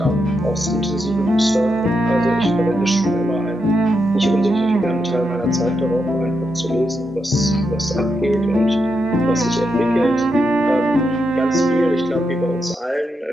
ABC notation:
X:1
M:3/4
L:1/8
Q:1/4=99
K:Dm
V:1 name="Felt piano"
D,,2 [A,Ff]2 [A,Ff]2 | B,,,2 [DFf]2 [DFf]2 | A,,,2 [CFf]2 [CFf]2 | C,,2 [CGe]2 [CGe]2 |
D,,2 [A,Fd]2 [A,Fd]2 | B,,,2 [B,Fd]2 [B,Fd]2 | A,,,2 [F,Fc]2 [F,Fc]2 |]
V:2 name="Cello" clef=bass
G, F,2 G, A,2 | B,2 F, G, F,2 | A, G,2 A, F,2 | F,2 E,3 z |
G, F,2 G, A,2 | C B,2 C D2 | C4 F,2 |]